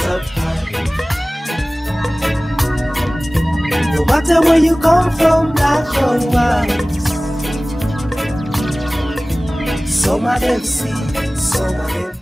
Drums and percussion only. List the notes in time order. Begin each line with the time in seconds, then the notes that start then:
0.10 tabla na
0.26 kick, shaker
0.40 shaker
0.56 shaker
0.68 tabla tin, tabla ge
0.86 kick, shaker
0.99 cross-stick, shaker
1.15 tabla tin, shaker
1.29 tabla tin
1.45 mid tom, shaker
1.58 kick, shaker
1.74 tabla tin, shaker
1.88 kick, tabla na
2.04 cross-stick, shaker
2.18 shaker
2.34 tabla na, shaker
2.47 tabla na
2.64 shaker
2.78 shaker
2.94 tabla tin, shaker
3.07 kick, mid tom, tabla ge
3.23 shaker
3.36 cross-stick, tabla tin, shaker
3.53 mid tom, shaker
3.67 tabla ge
3.83 mid tom, shaker
3.96 shaker
4.13 tabla tin, shaker
4.25 tabla na
4.42 cross-stick, tabla ge, shaker
4.56 shaker
4.72 tabla na, shaker
4.85 tabla na
5.01 kick, shaker
5.15 shaker
5.31 shaker
5.45 tabla tin, tabla ge
5.61 kick, shaker
5.74 cross-stick, shaker
5.91 tabla tin, shaker
6.04 tabla tin
6.20 mid tom, shaker
6.33 kick, shaker
6.50 tabla tin, shaker
6.63 kick, tabla na
6.79 cross-stick, shaker
6.93 shaker
7.09 tabla na, shaker
7.23 tabla na
7.39 shaker
7.52 shaker
7.69 tabla tin, shaker
7.82 kick, mid tom, tabla ge
7.99 shaker
8.12 cross-stick, tabla tin, shaker
8.28 mid tom, shaker
8.43 tabla ge
8.58 mid tom, shaker
8.71 shaker
8.88 tabla tin, shaker
9.02 tabla na
9.17 cross-stick, tabla ge, shaker
9.31 shaker
9.47 tabla na, shaker
9.62 tabla na
9.77 kick, shaker
9.90 shaker
10.07 shaker
10.19 tabla tin, tabla ge
10.36 kick, shaker
10.49 cross-stick, shaker
10.66 tabla tin, shaker
10.80 tabla tin
10.95 mid tom, shaker
11.09 kick, shaker
11.25 tabla tin, shaker
11.38 kick, tabla na
11.55 cross-stick, shaker
11.68 shaker
11.84 tabla na, shaker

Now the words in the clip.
up high. No matter where you come from, black or white. Some of them see, some of them